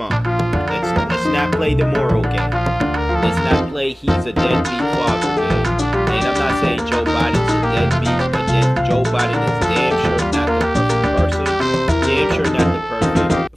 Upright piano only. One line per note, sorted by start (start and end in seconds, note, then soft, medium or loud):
0.25 0.48 F3 medium
0.25 0.49 F4 medium
0.54 0.77 D3 medium
0.54 0.77 D4 medium
0.82 0.94 F3 medium
0.82 0.94 F4 medium
0.96 1.19 A#3 medium
0.96 1.20 A#4 medium
1.25 1.48 D#3 medium
1.25 1.48 D#4 medium
1.53 1.76 A3 medium
1.53 1.77 A4 medium
1.81 1.93 D#4 medium
1.81 1.93 D#5 medium
1.95 2.18 A3 medium
1.95 2.19 A4 medium
2.24 2.47 D3 medium
2.24 2.47 D4 medium
2.52 2.75 F3 medium
2.52 2.76 F4 medium
2.80 3.04 D3 medium
2.80 3.04 D4 medium
3.09 3.20 F3 medium
3.09 3.21 F4 medium
3.23 3.46 A#3 medium
3.23 3.46 A#4 medium
3.51 3.60 C4 medium
3.51 3.60 D#4 medium
3.51 3.60 F4 medium
4.08 4.17 C4 medium
4.08 4.17 D#4 medium
4.08 4.17 F4 medium
4.37 4.46 C4 loud
4.37 4.46 D#4 medium
4.37 4.46 F4 medium
4.51 4.60 C4 medium
4.51 4.60 D#4 medium
4.51 4.60 F4 medium
4.79 5.03 D3 medium
4.79 5.03 D4 medium
5.08 5.20 F3 medium
5.08 5.20 F4 medium
5.22 5.34 D3 medium
5.22 5.34 D4 medium
5.37 5.60 A3 medium
5.37 5.60 A4 medium
5.65 5.76 F3 medium
5.65 5.77 F4 medium
5.79 5.90 D3 medium
5.79 5.90 D4 medium
5.93 6.16 G3 medium
5.93 6.16 G4 medium
6.21 6.33 D4 medium
6.21 6.33 D5 medium
6.35 6.47 G3 medium
6.35 6.47 G4 medium
6.50 6.73 D4 medium
6.50 6.73 D5 medium
6.78 7.01 A#3 medium
6.78 7.01 A#4 medium
7.06 7.29 D#3 medium
7.06 7.29 D#4 medium
7.35 7.46 G3 medium
7.35 7.46 G4 medium
7.49 7.60 D#3 medium
7.49 7.60 D#4 medium
7.63 7.86 A#3 medium
7.63 7.86 A#4 medium
7.91 8.03 A3 medium
7.91 8.03 A4 medium
8.05 8.17 F3 medium
8.05 8.17 F4 medium
8.20 8.43 C4 medium
8.20 8.43 C5 medium
8.48 8.60 F4 medium
8.48 8.60 F5 medium
8.62 8.74 C4 medium
8.62 8.74 C5 medium
8.77 9.00 F4 medium
8.77 9.00 F5 medium
9.05 9.28 A3 medium
9.05 9.28 A4 medium
9.34 9.57 D3 medium
9.34 9.57 D4 medium
9.61 9.73 F3 medium
9.61 9.73 F4 medium
9.76 9.87 D3 medium
9.76 9.88 D4 medium
9.91 10.14 A3 medium
9.91 10.14 A4 medium
10.18 10.30 G3 medium
10.18 10.30 G4 medium
10.33 10.44 D3 medium
10.33 10.44 D4 medium
10.47 10.70 A#3 medium
10.47 10.71 A#4 medium
10.75 10.87 D4 medium
10.75 10.87 D5 medium
10.89 11.01 A#3 medium
10.89 11.01 A#4 medium
11.03 11.27 D4 medium
11.03 11.27 D5 medium
11.32 11.55 G3 medium
11.32 11.55 G4 medium
11.60 11.83 C3 medium
11.60 11.83 C4 medium
11.88 12.00 E3 medium
11.88 12.00 E4 medium
12.02 12.14 C3 medium
12.02 12.14 C4 medium
12.17 12.40 G3 medium
12.17 12.40 G4 medium
12.45 12.57 D#3 medium
12.45 12.57 D#4 medium
12.59 12.68 C4 medium
12.59 12.68 D#4 medium
12.59 12.68 F4 medium
13.01 13.11 C4 medium
13.01 13.11 D#4 medium
13.01 13.11 F4 medium
13.16 13.25 C4 medium
13.16 13.25 D#4 medium
13.16 13.25 F4 medium
13.30 13.39 C4 medium
13.30 13.39 D#4 medium
13.30 13.39 F4 medium